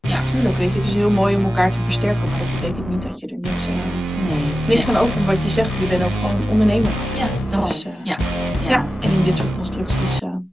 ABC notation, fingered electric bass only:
X:1
M:4/4
L:1/8
Q:"Swing" 1/4=71
K:Cm
V:1 name="Fingered electric bass" clef=bass
C,,,2 B,,,3 C,,, C,,, z | F,,,2 E,,, C,,, E,,, C,,, A,,,2 | C,,, C,,, z F,,, C,,, E,,, C,,, C,,, |]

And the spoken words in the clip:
Ja. tuurlijk. Weet je, het is heel mooi om elkaar te versterken, maar dat betekent niet dat je er niks, eh, Nee, niks nee. aan over wat je zegt. Je bent ook gewoon ondernemer. Ja, daarom. Dus, eh, ja. Ja. Ja. en in dit soort constructies